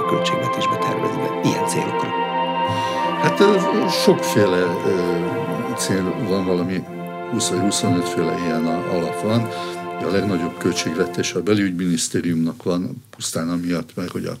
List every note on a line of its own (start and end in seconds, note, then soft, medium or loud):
0.00 3.01 F3 soft
0.00 1.25 C4 soft
0.00 0.97 C5 soft
0.00 1.43 C5 soft
0.00 1.95 C6 soft
0.00 1.12 C6 medium
0.05 6.50 F2 soft
0.05 1.46 E4 soft
0.05 1.46 G4 soft
0.05 0.74 C5 soft
0.51 3.56 E4 soft
0.76 1.47 A4 soft
0.98 4.15 C5 soft
1.45 6.50 E4 soft
1.45 6.50 G4 soft
1.45 2.23 A#4 soft
1.45 6.50 C5 soft
1.45 2.47 E5 soft
1.45 4.74 A#5 medium
1.96 5.46 C6 soft
2.23 3.02 C5 soft
2.48 4.78 E5 soft
3.03 6.85 F3 soft
3.03 3.87 D5 soft
3.57 6.94 E4 soft
3.88 4.80 C5 soft
4.16 8.06 C5 soft
4.80 5.82 A#4 soft
4.80 6.19 E5 soft
5.47 9.37 C6 soft
6.20 6.94 E5 soft
6.86 11.05 F2 soft
6.86 11.05 F3 soft
6.86 11.05 F4 soft
6.86 11.06 A4 soft
6.86 11.04 C5 soft
6.86 11.04 F5 soft
6.93 11.11 C4 soft
7.00 11.19 F4 soft
7.07 11.26 A4 soft
7.14 11.32 F5 soft